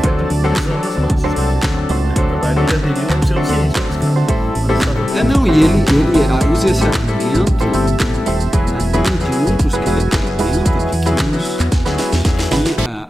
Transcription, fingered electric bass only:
0.03 D2
0.30 D2
0.57 D3
0.97 D2
1.10 D2
1.36 C2
1.63 D2
1.89 C#2
2.16 D2
2.42 D2
2.69 D3
3.09 D2
3.22 D3
3.49 D2
3.89 D2
4.02 D3
4.29 A1
4.55 A1
4.81 A2
5.22 A1
5.35 A1
5.61 G1
5.88 A1
6.14 G#1
6.41 A1
6.67 A1
6.94 A2
7.34 A1
7.73 G1
8.00 A1
8.27 D#1
8.53 E1
8.80 E1
9.06 E2
9.47 F#1
9.59 F#1
9.86 E1
10.12 F#1
10.39 D#1
10.66 E2
10.92 E2
11.19 E3
11.60 E2
11.72 E2
11.86 D2
12.12 E2
12.51 G#1
12.78 A1

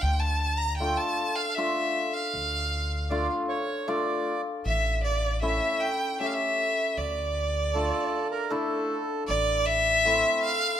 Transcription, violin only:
0.01 G5
0.20 A5
0.58 A#5
0.77 G5
0.97 A5
1.36 F5
1.54 E5
2.13 F5
4.66 E5
5.04 D5
5.42 E5
5.80 G5
6.20 E5
6.27 F5
6.34 E5
6.98 D5
9.28 D5
9.66 E5
10.43 F5

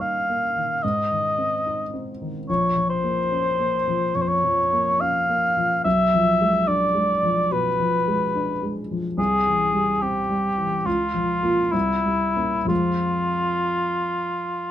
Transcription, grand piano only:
Already playing: G2 D#3 A#3
0.00 D#4
0.30 A#3
0.56 D#3
0.84 G#2
1.11 D#3
1.38 C4
1.66 D#4
1.94 C4
2.22 D#3
2.50 A#1
2.76 F3
3.03 A#3
3.32 C#4
3.59 A#3
3.88 F3
4.15 F2
4.44 F3
4.73 A#3
5.01 C#4
5.29 A#3
5.57 F3
5.85 B1
6.14 F3
6.41 G#3
6.67 D4
6.95 G#3
7.23 F3
7.51 B2
7.80 F3
8.08 G#3
8.35 D4
8.63 G#3
8.91 F3
9.18 C2
9.46 E3
9.74 G3
10.02 C4
10.30 G3
10.58 E3
10.86 C#2
11.14 F3
11.43 A#3 F4
11.73 C2
12.05 G3
12.36 A#3 C#4
12.65 F2 F3 G#3 C4

